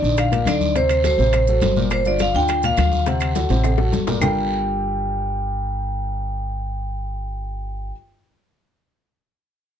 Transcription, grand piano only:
0.02 D3 D4 D#4
0.32 A#2 A#3 A#4
0.46 D3 D4 D#4
0.76 C3 C4 C5
1.04 F#3 F#4 A4
1.19 C3 C4 C5
1.49 F#3 F#4 A4
1.77 A#2 A#3 A#4
2.06 D3 D4 F4
2.35 D3 D4 F4
2.63 A#2 A#3 A#4
2.78 D3 D4 F4
3.07 C3 C4 C5
3.36 F#3 F#4 A4
3.50 C3 C4 C5
3.79 F#3 F#4 A4
4.08 A#2 A#3 A#4
4.22 G3 D4 F4 G4 A4 A#4

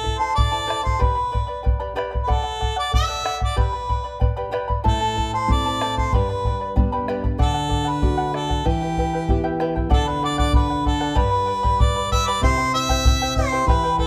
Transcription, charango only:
0.03 E4 A4 E5 A5
0.20 E4 A4 A5
0.36 E4 A4 E5 A5
0.52 E4 A4 C5 E5 A5
0.67 E4 A4 C5 E5 A5
0.83 E4 A4 A5
0.99 G4 B4 D5 G5 B5
1.15 B4 D5 B5
1.32 B4 D5 G5 B5
1.47 B4 D5 B5
1.63 B4 D5 G5 B5
1.80 G4 B4 D5 G5 B5
1.95 G4 B4 D5 G5 B5
2.11 B4 D5 B5
2.27 A4 D5 F#5
2.43 D5 F#5
2.59 A4 D5 F#5
2.76 D5 F#5
2.91 A4 D5 F#5
3.08 A4 D5 F#5
3.24 A4 D5 F#5
3.40 F#5
3.56 G4 B4 D5 G5 B5
3.73 B4 D5 B5
3.89 B4 D5 G5 B5
4.04 B4 D5 B5
4.20 B4 D5 G5 B5
4.37 G4 B4 D5 G5 B5
4.51 G4 B4 D5 G5 B5
4.68 B4 D5 B5
4.84 E4 A4 C5 E5 A5
5.01 E4 A4 A5
5.16 E4 A4 E5 A5
5.34 E4 A4 A5
5.49 E4 A4 E5 A5
5.66 E4 A4 C5 E5 A5
5.81 E4 A4 C5 E5 A5
5.98 E4 A4 A5
6.14 G4 B4 D5 G5 B5
6.29 B4 D5 B5
6.45 B4 D5 G5 B5
6.60 B4 D5 B5
6.76 B4 D5 G5 B5
6.92 G4 B4 D5 G5 B5
7.08 G4 B4 D5 G5 B5
7.24 B4 D5 B5
7.38 A4 D5 F#5
7.54 D5 F#5
7.68 A4 D5 F#5
7.85 D5 F#5
8.02 A4 D5 F#5
8.17 A4 D5 F#5
8.34 A4 D5 F#5
8.50 D5 F#5
8.65 E4 G4 B4 E5 G5
8.82 E4 B4 G5
8.97 E4 B4 E5 G5
9.13 E4 B4 G5
9.28 E4 B4 E5 G5
9.44 E4 G4 B4 E5 G5
9.60 E4 G4 B4 E5 G5
9.76 E4 B4 G5
9.89 A4 D5 F#5
10.07 D5 F#5
10.22 A4 D5 F#5
10.38 A4 D5 F#5
10.54 A4 D5 F#5
10.70 D5 F#5
10.86 A4 D5 F#5
11.00 A4 D5 F#5
11.15 G4 B4 D5 G5 B5
11.31 B4 D5 B5
11.46 B4 D5 G5 B5
11.63 G4 B4 D5 G5 B5
11.80 B4 D5 G5 B5
11.96 B4 D5 B5
12.12 B4 D5 G5 B5
12.28 G4 B4 D5 G5 B5
12.43 E4 G4 C5 E5 G5
12.57 E4 C5 G5
12.74 E4 C5 E5 G5
12.89 E4 G4 C5 E5 G5
13.06 E4 C5 E5 G5
13.22 E4 C5 G5
13.38 E4 C5 E5 G5
13.52 E4 G4 C5 E5 G5
13.69 E4 G4 B4 E5 G5
13.83 E4 B4 G5
13.98 E4 B4 E5 G5

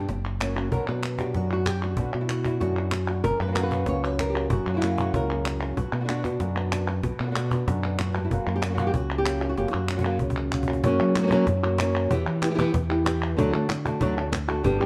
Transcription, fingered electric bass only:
0.09 F#1
0.72 B1
0.88 B2
1.35 F#2
1.98 B1
2.14 B2
2.62 F#2
3.25 F#1
3.40 F#2
3.88 C#2
4.51 F#1
4.67 F#2
5.14 C#2
5.77 B1
5.92 B2
6.41 F#2
7.03 B1
7.20 B2
7.67 F#2
8.31 F#1
8.47 F#2
8.94 C#2
9.58 F#1
9.74 F#2
10.22 C#2
10.84 F#2
11.00 F#3
11.48 F#2
12.11 E2
12.26 E3
12.75 E2
13.39 D2
13.55 D3
14.02 D2
14.66 G1
14.82 G2

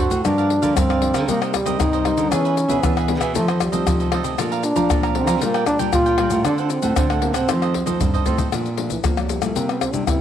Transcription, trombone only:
Already playing: F#4
0.25 D4
0.77 C4
1.28 A#3
1.53 G3
1.79 D#4
2.31 C#4
2.83 B3
3.35 A3
3.60 G3
4.64 D4
5.15 C4
5.43 A#3
5.67 D4
5.94 F4
6.46 D4
6.64 D4
6.71 C4
7.11 A3
7.22 A#3
7.36 C4
8.90 E3
9.04 F3
9.18 F#3
9.29 G3
9.42 A3
9.56 A#3
9.69 B3
9.81 C4
9.93 D4
10.07 E4

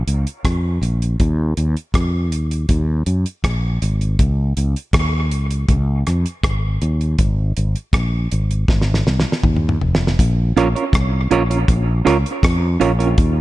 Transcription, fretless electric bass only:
0.07 C#2
0.45 F2
0.82 A#1
1.20 D#2
1.57 D#2
1.94 F2
2.32 D#2
2.69 D#2
3.07 F#2
3.44 A#1
3.82 G#1
4.19 C#2
4.57 C#2
4.93 D#2
5.33 C#2
5.69 C#2
6.07 F2
6.44 G#1
6.82 D#2
7.19 G#1
7.57 G#1
7.93 A#1
8.32 G#1
8.69 G#1
9.06 C2
9.44 D#2
9.82 F1
10.19 A#1
10.57 A#1
10.94 C2
11.32 A#1
11.69 A#1
12.07 C#2
12.44 F2
12.81 A#1
13.18 D#2

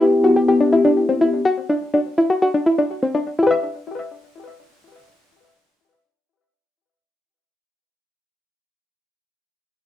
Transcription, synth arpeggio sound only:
0.00 E4
0.24 F#4
0.36 G4
0.48 G4
0.61 D4
0.73 E4
0.85 D4
1.09 C4
1.21 E4
1.45 F#4
1.69 D4
1.94 D4
2.18 E4
2.30 F#4
2.42 F#4
2.54 D4
2.66 E4
2.78 D4
3.02 C4
3.15 D4
3.39 E4 G4
3.47 B4 E5

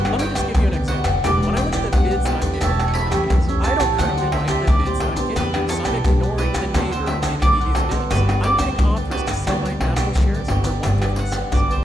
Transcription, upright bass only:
Already playing: G1
0.36 D2
0.55 D2
1.05 F1
1.25 E1
1.93 E1
2.42 E2
2.62 E1
3.11 E2
3.31 E2
3.79 A1
3.99 D2
4.67 D2
5.17 D2
5.36 E2
5.86 B1
6.05 B1
6.54 C#2
6.74 D2
7.42 D2
7.91 D3
8.11 G1
8.60 D2
8.79 D2
9.28 G1
9.47 D2
9.80 B1
10.16 A1
10.48 G1
10.84 G1
11.53 G1

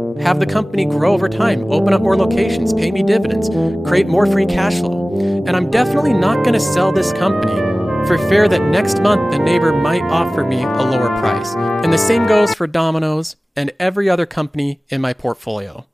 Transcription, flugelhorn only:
5.72 G4
6.02 A#4
6.33 C5
6.64 C5
6.95 D5
7.26 D#5
7.57 D5
7.87 C5
8.18 D5
8.49 A4
8.79 G4
9.09 C5
9.39 A#4
10.00 F4
10.30 E4
10.61 F4
11.84 E4

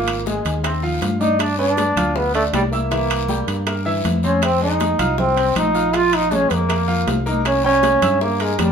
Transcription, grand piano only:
Already playing: F3 F4 F5
0.26 G#3 G#4 G#5
0.64 C4 C5 C6
0.83 F3 F4 F5
1.21 D4 D5 D6
1.59 B3 B4 B5
1.97 F4 F5 F6
2.35 D4 D5 D6
2.73 E4 E5 E6
2.91 E3 E4 E5
3.28 G3 G4 G5
3.67 A#3 A#4 A#5
3.85 E3 E4 E5
4.24 C4 C5 C6
4.61 G#3 G#4 G#5
4.99 F4 F5 F6
5.36 C4 C5 C6
5.75 F4 F5 F6
5.93 F3 F4 F5
6.31 G#3 G#4 G#5
6.69 A#3 A#4 A#5
6.88 F3 F4 F5
7.26 A#3 A#4 A#5
7.64 G3 G4 G5
8.02 E4 E5 E6
8.40 A#3 A#4 A#5

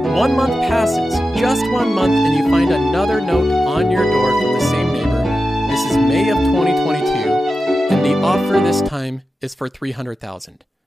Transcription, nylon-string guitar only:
0.04 E2 B2 E3 B3 E4 G#4
0.48 E3 B3 E4 G#4
0.69 E2 B2 E3 B3 E4 G#4
1.13 E3 B3 E4 G#4
1.34 A2 A3 C#4 E4 A4
1.78 A3 C#4 E4 A4
2.00 A2 A3 C#4 E4 A4
2.45 C#4 E4 A4
2.66 D3 D4 F#4 A4
3.10 D3 D4 F#4 A4
3.31 D3 D4 F#4 A4
3.75 D4 F#4 A4
3.97 G#3 D4 F#4 B4
4.40 G#3 D4 F#4 B4
4.61 E2 E3 G#3 B3 D4 B4
5.03 G#3 B3 D4 B4
5.24 A2 A3 C#4 E4 A4
5.68 A3 C#4 E4 A4
5.90 A2 A3 C#4 E4 A4
6.34 C#4 E4 A4
6.56 D3 D4 F#4 A4
7.00 D3 D4 F#4 A4
7.23 D3 D4 F#4 A4
7.67 D4 F#4 A4
7.89 G2 D3 G3 B3 D4 G4
8.33 G3 B3 D4 G4
8.53 G2 D3 G3 B3 D4 G4

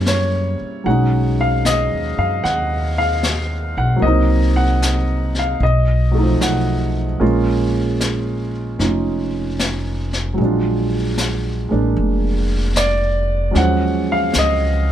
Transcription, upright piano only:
Already playing: G3 A#3 C#4 E4
0.08 C#5
0.84 F#3 G#3 C#4 F#5
0.89 D#4
1.41 F5
1.66 D#5
2.19 F5
2.44 F#5
2.98 F5
3.78 F#5
3.96 F#3 A#3
4.02 C4 D#5
4.07 D#4
4.56 F#5
5.39 F5
5.63 D#5
6.11 F#3 A3
6.18 F3 D#4
6.42 F#5
7.20 G#3 A#3 C#4 F4
8.79 C#4 D#4 F4
10.34 F#3 G#3
10.42 D4 F4
11.69 G#3 A#3 D4
12.77 D5
13.51 F#3 G#3 C#4
13.57 F3 F#5
14.12 F5
14.38 D#5

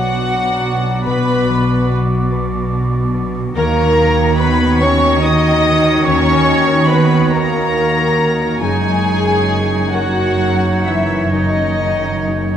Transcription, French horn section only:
Already playing: F#3
1.06 B3
3.55 A#3
4.41 B3
4.80 C#4
5.20 D#4
6.03 C#4
6.89 B3
7.31 A#3
8.61 G#3
9.92 F#3
10.85 E3
11.33 D#3

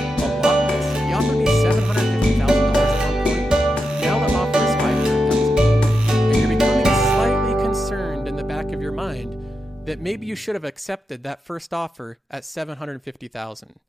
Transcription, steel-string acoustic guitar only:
Already playing: D3 G3 B3 G4
0.17 D3 G3 B3 G4
0.43 D3 G3 B3 G4
0.68 D3 A3 C4 F#4
1.72 muted steel-string acoustic guitar stroke
1.97 A3 C4 F#4
2.23 D3 A3 C4 F#4
2.49 A3 C4 F#4
2.74 B2 D3 G3 B3 G4
3.77 muted steel-string acoustic guitar stroke
4.02 D3 G3 B3 G4
4.28 D3 G3 B3 G4
4.54 D3 G3 B3 G4
4.78 D3 A3 C4 F#4
5.83 muted steel-string acoustic guitar stroke
6.08 A3 C4 F#4
6.34 D3 A3 C4 F#4
6.60 A3 C4 F#4
6.84 G2 B2 D3 G3 B3 G4

